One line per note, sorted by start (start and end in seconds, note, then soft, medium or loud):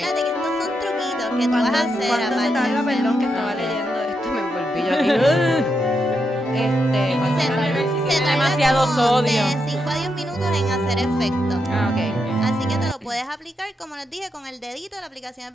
0.03 0.34 D4 medium
0.03 0.34 F#4 medium
0.03 0.37 D5 medium
0.34 0.41 D4 medium
0.34 0.66 E4 medium
0.34 0.66 C#5 medium
0.50 0.67 E4 medium
0.65 0.99 D4 medium
0.65 0.81 F#4 medium
0.65 1.00 B4 medium
0.81 0.98 G4 medium
0.97 1.31 C#4 medium
0.97 1.14 F#4 medium
0.97 1.30 C#5 medium
1.13 1.92 E4 medium
1.30 1.64 B3 medium
1.30 1.36 D5 medium
1.46 1.77 E5 medium
1.62 1.95 A3 medium
1.77 1.95 F#5 medium
1.93 2.27 G3 medium
1.93 2.26 G4 medium
1.93 2.27 E5 medium
2.25 2.58 B3 medium
2.25 2.42 F#4 medium
2.25 2.59 D5 medium
2.40 2.58 E4 medium
2.57 2.89 A3 medium
2.57 3.21 C#4 medium
2.57 2.90 A5 medium
2.90 3.24 B3 medium
2.90 3.24 G5 medium
3.21 3.53 C#4 medium
3.21 3.55 A4 medium
3.21 3.54 F#5 medium
3.54 3.87 C#4 medium
3.54 3.71 G4 medium
3.54 3.88 E5 medium
3.70 3.85 E4 medium
3.86 4.18 D4 medium
3.86 4.19 F#4 medium
3.86 4.18 D5 medium
4.18 4.52 E4 medium
4.18 4.34 A4 medium
4.18 4.53 C#5 medium
4.34 4.49 G4 medium
4.50 4.82 D4 medium
4.50 5.13 F#4 medium
4.50 5.15 D5 medium
4.83 5.14 C#4 medium
5.15 5.49 C3 medium
5.15 5.45 C4 medium
5.15 5.45 A4 medium
5.15 6.41 C5 medium
5.47 5.82 B2 medium
5.47 5.54 E4 medium
5.47 5.79 G4 medium
5.64 6.43 D4 medium
5.80 6.14 A2 medium
5.80 6.14 F#4 medium
6.12 6.44 B2 medium
6.12 6.44 G4 medium
6.44 7.08 C3 medium
6.44 7.07 C4 medium
6.44 6.61 A4 medium
6.44 6.53 E5 medium
6.52 6.60 F#5 medium
6.59 6.91 B4 medium
6.59 7.74 E5 medium
6.92 7.07 C5 medium
7.08 7.43 D3 medium
7.08 7.40 B3 medium
7.08 7.40 B4 medium
7.40 7.76 E3 medium
7.40 7.57 C4 medium
7.40 7.73 A4 medium
7.57 7.75 D4 medium
7.73 9.03 D3 medium
7.73 8.07 G4 medium
7.73 9.05 B4 medium
7.73 9.05 D5 medium
8.06 8.24 F#4 medium
8.22 8.41 E4 medium
8.39 8.72 D4 medium
8.71 8.89 C4 medium
8.87 9.03 B3 soft
9.04 10.00 D3 medium
9.04 9.38 A3 medium
9.04 10.02 A4 medium
9.04 10.02 A5 medium
9.36 9.52 B3 soft
9.52 9.59 C4 medium
9.69 9.87 D4 medium
9.85 10.03 E4 medium
10.02 10.18 F#4 medium
10.18 10.25 D4 soft
10.34 10.69 G2 medium
10.34 11.01 G3 medium
10.34 10.95 B4 medium
10.34 10.65 B5 medium
10.67 11.02 F#2 medium
10.67 10.85 G5 medium
10.84 11.00 A5 medium
10.99 11.32 E2 medium
10.99 11.64 B3 medium
10.99 11.63 G4 medium
10.99 11.15 B5 medium
11.16 11.22 C6 medium
11.32 11.64 F#2 medium
11.32 11.38 B5 medium
11.49 12.28 A5 medium
11.64 11.83 G2 medium
11.64 11.99 C4 medium
11.64 12.91 E4 medium
11.81 12.13 A2 medium
11.97 12.30 D4 medium
12.13 12.29 B2 medium
12.29 12.61 A2 medium
12.29 12.91 C4 medium
12.29 12.62 C6 medium
12.61 12.91 G2 medium
12.61 12.77 B5 medium
12.77 12.91 A5 medium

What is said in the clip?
acuérdate que estos son truquitos que tú ¿Cuánto, vas a hacer cuánto se tarda? Fem. Perdón que estaba leyendo esto, me envolví yo aquí. Este, Y tú ¿cuánto déjame tarda? ver si Se tiene tarda demasiado como sodio. De 5 a 10 minutos en hacer efecto. Ah, ok. Ok. Así que te lo puedes aplicar, como les dije, con el dedito, la aplicación es